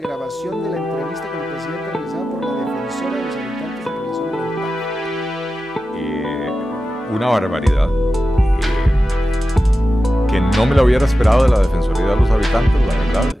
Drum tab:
HH |------------------------|------------------------|------------------------|------------------------|
CP |------------------------|------------------------|------------------------|------------------------|
BD |------------------------|------------------------|------------------------|------------------------|

HH |x-----x-----x-----x--xxx|xxx---x-----x-----x--xxx|xxx---x-----x-----x--xx-|
CP |------------x-----------|------------x-----------|------------x-----------|
BD |o--------o-----o--------|o--------------o--------|o--------o-----o--------|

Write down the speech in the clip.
grabación de la entrevista con el presidente realizada por la defensora de los habitantes en relación a la UPAD? Eh, una barbaridad. Eh, que no me la hubiera esperado de la Defensoría de los Habitantes, la verdad.